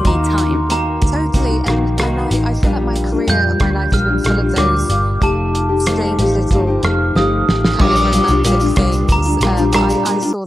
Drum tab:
CC |----------------|----------------|----------------|x---------------|
HH |x-x-x-x-x-x-x-x-|x-x-x-x-x-x-x-x-|x-x-x-x-x-x-----|--x-x-x-x-x-x-x-|
SH |----------------|----------------|----------------|-xxxxxxxxxxxxxxx|
SD |----------r-r---|------r---r-r---|----r-----r-o-oo|------r---r-r---|
BD |o-----o-o-------|o-----o-o-------|o-------o-------|o-----o-o-------|